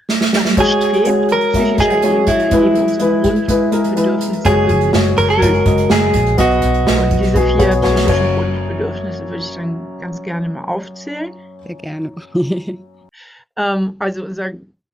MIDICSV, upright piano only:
0, 0, Header, 1, 2, 480
1, 0, Start_track
1, 0, Tempo, 483871
1, 569, Time_signature, 4, 2, 24, 8
1, 12986, End_track
2, 0, Start_track
2, 0, Title_t, "Upright piano"
2, 0, Program_c, 0, 0
2, 566, Note_on_c, 0, 56, 81
2, 571, Note_on_c, 0, 66, 72
2, 576, Note_on_c, 0, 73, 86
2, 745, Control_c, 0, 64, 127
2, 995, Note_off_c, 0, 56, 0
2, 998, Note_off_c, 0, 66, 0
2, 1001, Note_off_c, 0, 73, 0
2, 1048, Note_on_c, 0, 56, 61
2, 1054, Note_on_c, 0, 66, 59
2, 1062, Note_on_c, 0, 73, 65
2, 1477, Note_off_c, 0, 56, 0
2, 1480, Note_off_c, 0, 66, 0
2, 1484, Note_off_c, 0, 73, 0
2, 1526, Note_on_c, 0, 56, 58
2, 1534, Note_on_c, 0, 66, 50
2, 1537, Note_on_c, 0, 76, 63
2, 1743, Note_off_c, 0, 56, 0
2, 1747, Note_off_c, 0, 66, 0
2, 1748, Note_off_c, 0, 76, 0
2, 1763, Note_on_c, 0, 56, 51
2, 1772, Note_on_c, 0, 66, 50
2, 1779, Note_on_c, 0, 75, 66
2, 1981, Note_off_c, 0, 56, 0
2, 1986, Note_off_c, 0, 66, 0
2, 1989, Note_off_c, 0, 75, 0
2, 2014, Note_on_c, 0, 56, 65
2, 2016, Note_on_c, 0, 66, 52
2, 2023, Note_on_c, 0, 73, 64
2, 2441, Note_off_c, 0, 56, 0
2, 2442, Note_off_c, 0, 66, 0
2, 2445, Note_off_c, 0, 73, 0
2, 2496, Note_on_c, 0, 56, 78
2, 2501, Note_on_c, 0, 52, 55
2, 2503, Note_on_c, 0, 64, 77
2, 2507, Control_c, 0, 64, 0
2, 2508, Note_on_c, 0, 71, 83
2, 2661, Control_c, 0, 64, 127
2, 2922, Note_off_c, 0, 56, 0
2, 2926, Note_off_c, 0, 64, 0
2, 2929, Note_off_c, 0, 71, 0
2, 2973, Note_on_c, 0, 56, 69
2, 2976, Note_on_c, 0, 64, 62
2, 2987, Note_on_c, 0, 71, 85
2, 3179, Note_off_c, 0, 52, 0
2, 3401, Note_off_c, 0, 56, 0
2, 3403, Note_off_c, 0, 64, 0
2, 3408, Note_off_c, 0, 71, 0
2, 3458, Note_on_c, 0, 56, 69
2, 3464, Note_on_c, 0, 64, 59
2, 3469, Note_on_c, 0, 71, 80
2, 3670, Note_off_c, 0, 56, 0
2, 3674, Note_off_c, 0, 64, 0
2, 3676, Note_off_c, 0, 71, 0
2, 3685, Note_on_c, 0, 56, 69
2, 3693, Note_on_c, 0, 64, 57
2, 3696, Note_on_c, 0, 70, 73
2, 3904, Note_off_c, 0, 56, 0
2, 3908, Note_off_c, 0, 64, 0
2, 3910, Note_off_c, 0, 70, 0
2, 3929, Note_on_c, 0, 56, 67
2, 3933, Note_on_c, 0, 64, 64
2, 3940, Note_on_c, 0, 71, 74
2, 4360, Note_off_c, 0, 56, 0
2, 4362, Note_off_c, 0, 64, 0
2, 4365, Note_off_c, 0, 71, 0
2, 4415, Note_on_c, 0, 56, 81
2, 4419, Note_on_c, 0, 66, 69
2, 4427, Note_on_c, 0, 73, 84
2, 4431, Control_c, 0, 64, 0
2, 4604, Control_c, 0, 64, 127
2, 4843, Note_off_c, 0, 56, 0
2, 4845, Note_off_c, 0, 66, 0
2, 4849, Note_off_c, 0, 73, 0
2, 4896, Note_on_c, 0, 56, 66
2, 4904, Note_on_c, 0, 66, 57
2, 4910, Note_on_c, 0, 73, 73
2, 5323, Note_off_c, 0, 56, 0
2, 5328, Note_off_c, 0, 66, 0
2, 5330, Note_off_c, 0, 73, 0
2, 5370, Note_on_c, 0, 56, 59
2, 5378, Note_on_c, 0, 66, 59
2, 5380, Note_on_c, 0, 73, 64
2, 5587, Note_off_c, 0, 56, 0
2, 5591, Note_off_c, 0, 66, 0
2, 5592, Note_off_c, 0, 73, 0
2, 5609, Note_on_c, 0, 56, 55
2, 5618, Note_on_c, 0, 66, 54
2, 5622, Note_on_c, 0, 75, 61
2, 5826, Note_off_c, 0, 56, 0
2, 5831, Note_off_c, 0, 66, 0
2, 5833, Note_off_c, 0, 75, 0
2, 5847, Note_on_c, 0, 56, 60
2, 5855, Note_on_c, 0, 66, 60
2, 5856, Note_on_c, 0, 70, 62
2, 6279, Note_off_c, 0, 56, 0
2, 6283, Note_off_c, 0, 66, 0
2, 6283, Note_off_c, 0, 70, 0
2, 6324, Note_on_c, 0, 59, 80
2, 6326, Note_on_c, 0, 66, 72
2, 6333, Note_on_c, 0, 47, 51
2, 6336, Note_on_c, 0, 75, 97
2, 6352, Control_c, 0, 64, 0
2, 6541, Control_c, 0, 64, 127
2, 6757, Note_off_c, 0, 59, 0
2, 6758, Note_off_c, 0, 66, 0
2, 6763, Note_off_c, 0, 75, 0
2, 6810, Note_on_c, 0, 59, 63
2, 6811, Note_on_c, 0, 66, 60
2, 6822, Note_on_c, 0, 75, 72
2, 7015, Note_off_c, 0, 47, 0
2, 7240, Note_off_c, 0, 59, 0
2, 7240, Note_off_c, 0, 66, 0
2, 7246, Note_off_c, 0, 75, 0
2, 7286, Note_on_c, 0, 59, 72
2, 7295, Note_on_c, 0, 66, 65
2, 7299, Note_on_c, 0, 68, 75
2, 7504, Note_off_c, 0, 59, 0
2, 7509, Note_off_c, 0, 66, 0
2, 7511, Note_off_c, 0, 68, 0
2, 7521, Note_on_c, 0, 59, 72
2, 7529, Note_on_c, 0, 66, 58
2, 7533, Note_on_c, 0, 73, 71
2, 7742, Note_off_c, 0, 59, 0
2, 7745, Note_off_c, 0, 66, 0
2, 7748, Note_off_c, 0, 73, 0
2, 7762, Note_on_c, 0, 59, 70
2, 7767, Note_on_c, 0, 66, 64
2, 7774, Note_on_c, 0, 73, 80
2, 7984, Note_on_c, 0, 58, 70
2, 7989, Note_off_c, 0, 66, 0
2, 8004, Note_on_c, 0, 42, 70
2, 8004, Note_on_c, 0, 66, 67
2, 8008, Note_off_c, 0, 59, 0
2, 8012, Note_off_c, 0, 73, 0
2, 8027, Note_on_c, 0, 73, 87
2, 8030, Control_c, 0, 64, 0
2, 8124, Control_c, 0, 64, 127
2, 8268, Control_c, 0, 64, 0
2, 8443, Control_c, 0, 64, 127
2, 11447, Note_off_c, 0, 58, 0
2, 11467, Note_off_c, 0, 42, 0
2, 11467, Note_off_c, 0, 66, 0
2, 11490, Note_off_c, 0, 73, 0
2, 12986, End_track
0, 0, End_of_file